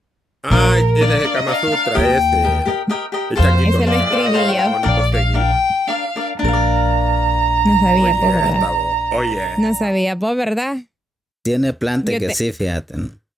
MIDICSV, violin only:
0, 0, Header, 1, 2, 480
1, 0, Start_track
1, 0, Key_signature, -2, "major"
1, 0, Tempo, 481155
1, 496, Time_signature, 3, 2, 24, 8
1, 3850, Tempo, 495868
1, 5290, Tempo, 536193
1, 6250, Tempo, 554017
1, 10498, End_track
2, 0, Start_track
2, 0, Title_t, "Violin"
2, 0, Program_c, 0, 40
2, 500, Note_on_c, 0, 70, 70
2, 1008, Note_on_c, 0, 74, 74
2, 1023, Note_off_c, 0, 70, 0
2, 1363, Note_on_c, 0, 75, 70
2, 1378, Note_off_c, 0, 74, 0
2, 1527, Note_on_c, 0, 77, 85
2, 1542, Note_off_c, 0, 75, 0
2, 1974, Note_off_c, 0, 77, 0
2, 1984, Note_on_c, 0, 79, 84
2, 2640, Note_off_c, 0, 79, 0
2, 3395, Note_on_c, 0, 72, 81
2, 3829, Note_off_c, 0, 72, 0
2, 3887, Note_on_c, 0, 74, 78
2, 4236, Note_on_c, 0, 75, 66
2, 4251, Note_off_c, 0, 74, 0
2, 4364, Note_on_c, 0, 77, 74
2, 4378, Note_off_c, 0, 75, 0
2, 4456, Note_on_c, 0, 79, 74
2, 4471, Note_off_c, 0, 77, 0
2, 4841, Note_on_c, 0, 74, 89
2, 4856, Note_off_c, 0, 79, 0
2, 5065, Note_off_c, 0, 74, 0
2, 5092, Note_on_c, 0, 77, 67
2, 5299, Note_off_c, 0, 77, 0
2, 5313, Note_on_c, 0, 79, 85
2, 5765, Note_on_c, 0, 77, 68
2, 5779, Note_off_c, 0, 79, 0
2, 6129, Note_off_c, 0, 77, 0
2, 6240, Note_on_c, 0, 82, 73
2, 9171, Note_off_c, 0, 82, 0
2, 10498, End_track
0, 0, End_of_file